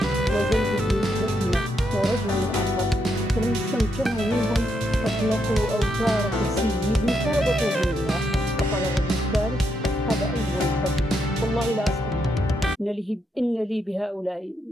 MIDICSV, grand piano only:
0, 0, Header, 1, 2, 480
1, 0, Start_track
1, 0, Tempo, 504202
1, 498, Time_signature, 4, 2, 24, 8
1, 12145, End_track
2, 0, Start_track
2, 0, Title_t, "Grand piano"
2, 0, Program_c, 0, 0
2, 0, Control_c, 0, 64, 127
2, 0, Note_on_c, 0, 55, 71
2, 0, Note_on_c, 0, 60, 64
2, 0, Note_on_c, 0, 62, 64
2, 0, Note_on_c, 0, 67, 80
2, 253, Note_off_c, 0, 55, 0
2, 253, Note_on_c, 0, 55, 66
2, 258, Note_off_c, 0, 60, 0
2, 258, Note_on_c, 0, 60, 61
2, 261, Note_off_c, 0, 62, 0
2, 261, Note_on_c, 0, 62, 61
2, 264, Note_off_c, 0, 67, 0
2, 264, Note_on_c, 0, 67, 76
2, 425, Note_off_c, 0, 55, 0
2, 428, Note_off_c, 0, 60, 0
2, 429, Note_off_c, 0, 62, 0
2, 431, Note_off_c, 0, 67, 0
2, 491, Note_on_c, 0, 57, 76
2, 494, Note_on_c, 0, 59, 65
2, 496, Note_on_c, 0, 62, 66
2, 503, Note_on_c, 0, 67, 78
2, 509, Control_c, 0, 64, 0
2, 649, Control_c, 0, 64, 127
2, 1174, Note_off_c, 0, 57, 0
2, 1176, Note_off_c, 0, 59, 0
2, 1177, Note_off_c, 0, 62, 0
2, 1180, Note_off_c, 0, 67, 0
2, 2170, Note_on_c, 0, 57, 70
2, 2175, Note_on_c, 0, 59, 66
2, 2181, Note_on_c, 0, 62, 62
2, 2184, Note_on_c, 0, 67, 79
2, 2344, Note_off_c, 0, 57, 0
2, 2346, Note_off_c, 0, 59, 0
2, 2349, Note_off_c, 0, 62, 0
2, 2351, Note_off_c, 0, 67, 0
2, 2409, Note_on_c, 0, 55, 92
2, 2413, Note_on_c, 0, 59, 81
2, 2417, Note_on_c, 0, 64, 77
2, 2421, Note_on_c, 0, 66, 98
2, 2431, Control_c, 0, 64, 0
2, 2612, Control_c, 0, 64, 127
2, 3093, Note_off_c, 0, 55, 0
2, 3095, Note_off_c, 0, 59, 0
2, 3097, Note_off_c, 0, 64, 0
2, 3099, Note_off_c, 0, 66, 0
2, 4093, Note_on_c, 0, 57, 76
2, 4097, Note_on_c, 0, 60, 70
2, 4101, Note_on_c, 0, 64, 66
2, 4103, Note_on_c, 0, 69, 86
2, 4110, Control_c, 0, 64, 0
2, 4272, Control_c, 0, 64, 127
2, 4863, Note_off_c, 0, 57, 0
2, 4865, Note_off_c, 0, 60, 0
2, 4868, Note_off_c, 0, 64, 0
2, 4869, Note_off_c, 0, 69, 0
2, 6010, Note_on_c, 0, 59, 67
2, 6015, Note_on_c, 0, 60, 65
2, 6017, Note_on_c, 0, 64, 67
2, 6021, Note_on_c, 0, 69, 79
2, 6184, Note_off_c, 0, 59, 0
2, 6186, Note_off_c, 0, 60, 0
2, 6188, Note_off_c, 0, 64, 0
2, 6190, Note_off_c, 0, 69, 0
2, 6250, Note_on_c, 0, 55, 94
2, 6252, Note_on_c, 0, 60, 81
2, 6256, Note_on_c, 0, 62, 78
2, 6262, Note_on_c, 0, 67, 100
2, 6271, Control_c, 0, 64, 0
2, 6447, Control_c, 0, 64, 127
2, 6934, Note_off_c, 0, 55, 0
2, 6935, Note_off_c, 0, 60, 0
2, 6937, Note_off_c, 0, 62, 0
2, 6939, Note_off_c, 0, 67, 0
2, 7929, Note_on_c, 0, 55, 72
2, 7932, Note_on_c, 0, 60, 64
2, 7937, Note_on_c, 0, 62, 67
2, 7939, Note_on_c, 0, 67, 80
2, 8103, Note_off_c, 0, 55, 0
2, 8105, Note_off_c, 0, 60, 0
2, 8107, Note_off_c, 0, 62, 0
2, 8109, Note_off_c, 0, 67, 0
2, 8165, Note_on_c, 0, 50, 78
2, 8168, Note_on_c, 0, 55, 67
2, 8171, Note_on_c, 0, 60, 68
2, 8173, Note_on_c, 0, 62, 67
2, 8179, Note_on_c, 0, 67, 85
2, 8190, Control_c, 0, 64, 0
2, 8382, Control_c, 0, 64, 127
2, 8851, Note_off_c, 0, 50, 0
2, 8853, Note_off_c, 0, 55, 0
2, 8854, Note_off_c, 0, 60, 0
2, 8855, Note_off_c, 0, 62, 0
2, 8858, Note_off_c, 0, 67, 0
2, 9364, Note_on_c, 0, 50, 86
2, 9365, Note_on_c, 0, 55, 79
2, 9367, Note_on_c, 0, 60, 78
2, 9370, Note_on_c, 0, 62, 81
2, 9374, Note_on_c, 0, 67, 99
2, 9881, Note_off_c, 0, 50, 0
2, 9881, Note_off_c, 0, 55, 0
2, 9882, Note_off_c, 0, 60, 0
2, 9884, Note_off_c, 0, 62, 0
2, 9886, Note_off_c, 0, 67, 0
2, 10088, Note_on_c, 0, 50, 92
2, 10090, Note_on_c, 0, 55, 88
2, 10092, Note_on_c, 0, 60, 83
2, 10094, Note_on_c, 0, 62, 83
2, 10100, Note_on_c, 0, 67, 97
2, 10773, Note_off_c, 0, 50, 0
2, 10774, Note_off_c, 0, 55, 0
2, 10775, Note_off_c, 0, 60, 0
2, 10775, Note_off_c, 0, 62, 0
2, 10779, Note_off_c, 0, 67, 0
2, 11289, Note_on_c, 0, 50, 89
2, 11293, Note_on_c, 0, 55, 83
2, 11294, Note_on_c, 0, 60, 82
2, 11299, Note_on_c, 0, 62, 82
2, 11303, Note_on_c, 0, 67, 98
2, 11803, Note_off_c, 0, 50, 0
2, 11805, Note_off_c, 0, 55, 0
2, 11806, Note_off_c, 0, 60, 0
2, 11809, Note_off_c, 0, 62, 0
2, 11810, Note_off_c, 0, 67, 0
2, 12011, Note_on_c, 0, 55, 74
2, 12014, Note_on_c, 0, 59, 69
2, 12017, Note_on_c, 0, 62, 69
2, 12020, Note_on_c, 0, 64, 71
2, 12023, Note_on_c, 0, 67, 83
2, 12031, Control_c, 0, 64, 0
2, 12145, Note_off_c, 0, 55, 0
2, 12145, Note_off_c, 0, 59, 0
2, 12145, Note_off_c, 0, 62, 0
2, 12145, Note_off_c, 0, 64, 0
2, 12145, Note_off_c, 0, 67, 0
2, 12145, End_track
0, 0, End_of_file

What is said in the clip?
وزيد بن الدثنة ورجل آخر. فلما استمكنوا منهم أطلقوا أوتار قسيهم فربطوهم بها. فقال الرجل الثالث هذا أول غدر والله لا أصحبكم. إن لي, بهؤلاء